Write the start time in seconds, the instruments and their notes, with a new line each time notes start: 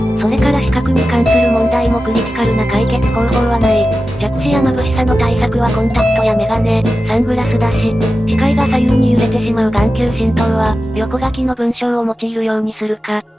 Already playing: fingered electric bass A1, steel-string acoustic guitar A2 A3 C4 E4, upright piano A3 C4 E4 C5, string section E4 C5 A5 D6, nylon-string guitar G4
0.09 steel-string acoustic guitar C5
0.25 shaker
0.36 fingered electric bass C2, steel-string acoustic guitar C3, upright piano G3 C4 E4 C5, string section E4 C5 G5 C6, nylon-string guitar A4, kick, shaker
0.55 shaker
0.67 steel-string acoustic guitar C4, kick
0.84 fingered electric bass E2, shaker
0.96 steel-string acoustic guitar G3, nylon-string guitar C5, snare, shaker
1.14 shaker
1.26 fingered electric bass D2, steel-string acoustic guitar C5, nylon-string guitar E5, kick
1.44 shaker
1.56 steel-string acoustic guitar C3, shaker
1.72 shaker
1.85 fingered electric bass C2, steel-string acoustic guitar E4, kick, shaker
2.02 shaker
2.14 steel-string acoustic guitar G3, nylon-string guitar C5, snare, shaker
2.31 shaker
2.44 fingered electric bass B1, steel-string acoustic guitar C5, nylon-string guitar C5
2.61 shaker
2.70 fingered electric bass C2, steel-string acoustic guitar C3, upright piano G3 C4 E4, shaker
2.74 upright piano C5
2.91 shaker
3.02 steel-string acoustic guitar C4, nylon-string guitar C5, kick, shaker
3.19 fingered electric bass C2, shaker
3.31 steel-string acoustic guitar G3, nylon-string guitar D5, snare, shaker
3.48 shaker
3.61 fingered electric bass G1, steel-string acoustic guitar C5, nylon-string guitar E5, kick, shaker
3.77 snare, shaker
3.91 steel-string acoustic guitar C3, snare
4.06 snare
4.21 fingered electric bass C2, steel-string acoustic guitar E4
4.35 high tom
4.49 upright piano G3 C4 E4 C5, steel-string acoustic guitar G3, nylon-string guitar G4
4.65 mid tom
4.78 steel-string acoustic guitar C5, floor tom
4.94 floor tom
5.06 fingered electric bass A1, steel-string acoustic guitar A2 C5, upright piano A3 E4 C5, kick, shaker
5.11 nylon-string guitar A4
5.24 shaker
5.37 steel-string acoustic guitar C4, kick, shaker
5.53 fingered electric bass C2, shaker
5.66 steel-string acoustic guitar A3, nylon-string guitar C5, snare, shaker
5.83 shaker
5.90 nylon-string guitar F5
5.95 fingered electric bass B1, steel-string acoustic guitar E4, nylon-string guitar E5, kick, shaker
6.13 shaker
6.25 steel-string acoustic guitar A2, shaker
6.41 shaker
6.54 fingered electric bass A1, steel-string acoustic guitar C4, kick
6.71 shaker
6.83 steel-string acoustic guitar A3, nylon-string guitar C5, snare, shaker
7.00 shaker
7.13 fingered electric bass G1, steel-string acoustic guitar C5, shaker
7.30 shaker
7.41 fingered electric bass A1, steel-string acoustic guitar A2 C5, upright piano A3 E4 D5, nylon-string guitar C5, shaker
7.59 shaker
7.71 steel-string acoustic guitar C4, nylon-string guitar D5, kick
7.88 fingered electric bass A1, shaker
8.00 steel-string acoustic guitar A3, snare, shaker
8.17 shaker
8.29 fingered electric bass E2, steel-string acoustic guitar E4, nylon-string guitar C5, shaker
8.46 snare, shaker
8.60 steel-string acoustic guitar A2, nylon-string guitar C5, shaker
8.76 shaker
8.89 fingered electric bass A1, steel-string acoustic guitar C4, nylon-string guitar B4, kick
9.05 shaker
9.17 upright piano A3 E4 D5, steel-string acoustic guitar A3, nylon-string guitar A4, snare, shaker
9.35 shaker
9.47 steel-string acoustic guitar C5
9.64 shaker
9.75 fingered electric bass C2, steel-string acoustic guitar C3 C5, upright piano G3 E4, kick, shaker
9.79 upright piano C5
9.95 shaker
10.07 steel-string acoustic guitar C4, kick, shaker
10.22 fingered electric bass E2, shaker
10.36 steel-string acoustic guitar G3, snare, shaker
10.53 shaker
10.65 fingered electric bass D2, steel-string acoustic guitar E4, kick
10.82 shaker
10.94 steel-string acoustic guitar C3, shaker
11.11 shaker
11.23 fingered electric bass C2, steel-string acoustic guitar C4, kick
11.41 shaker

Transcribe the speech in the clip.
それから視覚に関する問題もクリティカルな解決方法はない。弱視や眩しさの対策はコンタクトやメガネ、サングラスだし、視界が左右に揺れてしまう眼球浸透は、横書きの文章を用いるようにするか、